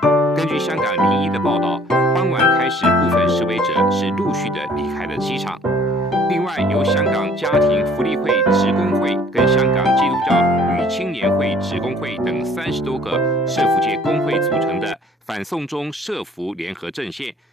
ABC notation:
X:1
M:4/4
L:1/16
Q:"Swing" 1/4=128
K:C
V:1 name="Grand piano"
[dad']6 [cc']2 [Bgb]6 z2 | [cgc']4 [ge'g']4 [ee']2 [dd']4 [cc']2 | [Bgb]12- [Bgb]2 z2 | c4 g4 e d c2 e3 c |
d6 c2 B6 z2 | c4 g b a g f2 g f e4 | d12 z4 | c3 e g4 e2 c2 e4 |]
V:2 name="Grand piano" clef=bass
[D,^F]4 [^F,CA]4 [G,,B,]4 [=F,DG]4 | [C,E]4 [E,CG]4 [F,,A,]4 [F,CA]4 | [G,,B,]4 [D,G,G]4 D,,4 [D,G,G]4 | [C,,C,]4 [E,G,G]4 [G,,,G,,]4 [E,G,G]4 |
[D,,D,]4 [A,C^F]4 [G,,,G,,]4 [G,D=F]4 | [C,,C,]4 [G,CE]4 [F,,,F,,]4 [A,CA]4 | [G,,,G,,]4 [A,,,A,,]4 [B,,,B,,]4 [D,,D,]4 | [C,E]4 [E,G]4 [D,F]4 [E,G]4 |]